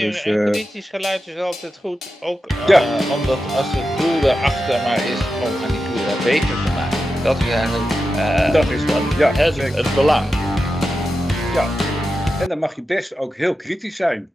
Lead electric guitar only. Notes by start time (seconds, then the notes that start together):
2.76 D5
3.49 F5
3.63 G5
3.80 F5
3.96 G5
4.46 F5
4.95 D#5
5.33 D5
5.45 A#4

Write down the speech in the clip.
Dus, eh, geluid is altijd goed. Ook eh, Ja. omdat als het doel daarachter maar is om Anicura beter te maken. Dat is eigenlijk eh, Dat is ja, hè, het belang. ja, en dan mag je best ook heel kritisch zijn.